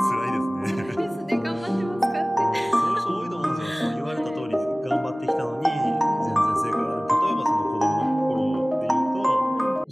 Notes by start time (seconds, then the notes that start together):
Already playing: F2 C3 G3 C6
0.27 C4
0.62 G3
0.97 F4
1.32 A#2
1.67 G3
2.02 A#3 G5
2.37 G4 A#5
2.73 A#2 D6
3.08 F3
3.44 D#3 D#6
3.80 A#3
4.17 D#4
4.53 G4 D#5
4.91 D#4 F5
5.28 A#4 G5
5.65 D#3 G5
5.84 A#3
6.01 D#4 A#5
6.20 A#3
6.36 D#4 D6
6.55 G4
6.73 A#3 D#6
6.92 D#5
7.10 D#4 C6
7.29 A#3
7.46 D#4 A#5
7.65 G4
7.81 D#3 G#5
8.01 C4
8.18 C5
8.35 C4
8.54 C5
8.71 D#5
8.89 C4 A#5
9.05 D#5
9.24 C5 C6
9.40 C4
9.59 C5 D#6
9.76 D#5